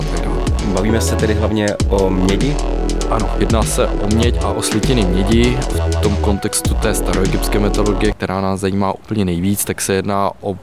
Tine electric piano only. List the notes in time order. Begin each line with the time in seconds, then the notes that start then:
Already playing: C#4 E4 F#4 A4
0.59 C#4 E4 F#4 A4
0.89 C#4 E4 F#4 B4
1.08 C#4 E4 F#4 C#5
1.99 D4 F#4 G4 A4
3.01 D4 F#4 G4 A4
4.41 D4 F#4 G4 A4
5.44 D4 F#4 G4 A4
6.83 C#4 E4 F#4 A4
7.86 C#4 E4 F#4 A4